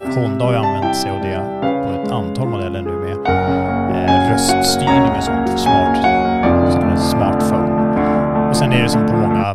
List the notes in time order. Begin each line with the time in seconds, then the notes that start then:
Already playing: G4 E5
0.05 C3
0.43 G3
0.63 A5
0.82 E4 G5
1.21 G3
1.62 C#3 B4 F5
2.03 G#3
2.45 F4
2.86 G#4
3.25 F#1 F#2 A#4 F#5
3.48 C#3
3.68 A#3
3.89 F#3
4.08 C#3 G#5
4.29 A#3
4.49 F#3 F#5
4.68 A#3
4.87 C#2 C#3 C#5 A#5
5.08 C#3
5.27 A#3
5.46 F#3
5.66 C#3 G#5
5.86 A#3
6.04 F#3 F#5
6.24 A#3
6.43 F1 F2 F4 D5
6.62 D3
6.82 A3
7.01 F3
7.20 D3
7.39 A3
7.59 F3
7.78 A3
7.96 D2 D3
8.16 D3
8.35 A3
8.54 F3
8.74 D3
8.93 A3
9.12 F3
9.31 A3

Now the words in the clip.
Honda har ju använt sig av det på ett antal modeller nu med eh, röststyrning och sånt för smart, så kallad smartphone. Och sen är det som på många